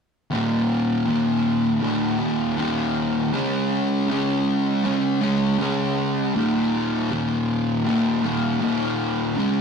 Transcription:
distorted electric guitar
0.30 D#2 A#2 D#3
1.06 D#2 A#2 D#3
1.81 D#2 A#2 D#3
2.19 A#2 D#3
2.57 D#2 A#2 D#3
3.33 C#3 G#3 C#4
4.08 C#3 G#3 C#4
4.84 C#3 G#3 C#4
5.21 G#3 C#4
5.58 C#3 G#3 C#4
6.34 D#2 A#2 D#3
7.10 D#2 A#2 D#3
7.85 D#2 A#2 D#3
8.23 A#2 D#3
8.60 D#2 A#2 D#3
9.36 C#3 G#3 C#4

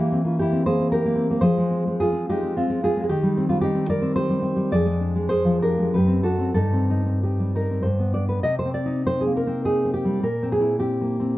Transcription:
nylon-string guitar
Already playing: E3 E4 G4
0.00 A#3
0.12 C4
0.24 A#3 C#4 F4
0.39 E4 G4
0.52 C4
0.66 A#3 G#4 C5
0.80 C4
0.92 G4 A#4
1.05 A#3
1.15 C4
1.30 A#3
1.41 F3 G#4 C5
1.58 G#3
1.70 C4
1.87 G#3
2.00 F4 G#4
2.12 C4
2.29 G#3 D#4 G4
2.43 C4
2.57 C4 F4
2.70 G#3
2.83 C4 F4 G#4
2.97 G#3
3.04 G#4
3.09 D#3 D#4 G4
3.23 G3
3.37 C4
3.49 G3 D4 F4
3.61 D#4 G4
3.75 C4
3.88 G3 A#4 D5
4.02 C4
4.16 G4 C5
4.29 G3
4.42 C4
4.56 G3
4.72 F2 G#4 D5
4.86 G#3
5.01 D4
5.16 G#3
5.29 G#4 C5
5.45 F3
5.62 D4 G4 A#4
5.78 G#3
5.94 F#2 G4 B4
6.08 C4
6.23 D4 F#4 A4
6.39 C4
6.54 G2 D#4 A4
6.73 C4
6.90 D#4
7.06 C4
7.23 D#4 G4
7.40 G3
7.55 D#4 A#4
7.71 C4
7.83 G2 C5
7.99 B3
8.13 D4 D5
8.29 B4
8.43 C3 D#5
8.59 C5
8.66 C4
8.74 D5
8.86 D#4
9.07 C4 C5
9.21 G#4
9.26 A#3
9.37 A#4
9.47 C4
9.65 D#4 G#4
9.85 C4
9.94 G4
10.05 G3
10.23 A#2 A#4
10.43 C4
10.52 G#4
10.60 E4
10.79 C4 G4
11.01 A#3
11.20 C4

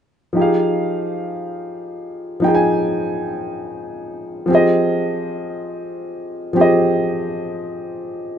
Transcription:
grand piano
0.33 F3 D#4 G4
0.39 G#4 F5
2.40 F3 D#4
2.44 G#4 G5
2.55 G#5
4.46 F3 C4
4.50 G4 G#4
4.55 D#5
6.53 F3 C4 G4
6.59 G#4 D#5

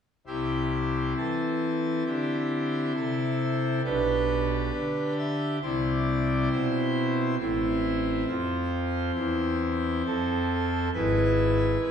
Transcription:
pipe organ
0.27 C2 C3 C4 E4 G4
1.17 E3 A4
2.07 D3 G4
2.95 C3 A4
3.84 B1 B2 D4 G4 B4
4.73 D3
5.18 E5
5.62 C2 C3 C4 E4 D5
6.52 B2 C5
7.39 A1 A2 C4 E4
8.27 F2 F4
9.15 E2 E4
10.06 F2 A4
10.94 G#1 G#2 E4 B4
11.80 G#3

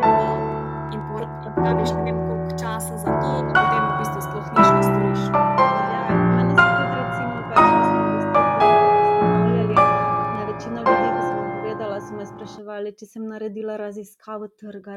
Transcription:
grand piano
0.03 D2 E4 A4 E5 A5
1.57 E2 D4 F#4
3.06 D2 D4 E4
3.55 F#5 C#6 F#6
4.56 C2 D4 G4 E5 B5 E6
5.34 D5 A5 D6
5.58 C5 G5 C6
6.09 A#1 D4 G4
6.58 F5 C6 F6
7.56 G#1 D#4 F4 D#5 A#5 D#6
8.35 D5 G#5 D6
8.60 G#4 E5 G#5
9.21 A#1
9.77 D5 G#5 D6
10.86 D4 F4 C5 G5 C6

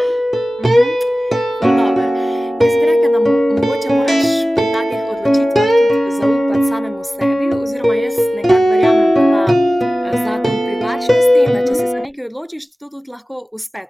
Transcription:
steel-string acoustic guitar
Already playing: B2 A4 B4
0.33 A4
0.63 B2 B4
1.31 A4
1.62 F#2 A#3 C#4 F#4
1.96 F#4
2.60 F#2 A#4
3.25 C#4
3.57 F#2
3.63 A4
3.89 C#4
4.08 E4
4.23 E4
4.57 F#2 A4
4.92 E4
5.25 C#4
5.56 F#2 A4
5.73 A#4
5.90 C#4
6.22 C#4
6.54 F#2 C#4
7.21 C#4
7.51 F#2
7.84 A#4
8.18 A#4
8.44 F4
8.49 F#2 F#4
8.83 E4
9.15 C#4
9.47 C#3 F4
9.81 B3
10.13 B3
10.44 C#3 A4
10.81 F4
11.09 B4
11.46 C#3 B3
11.79 F4

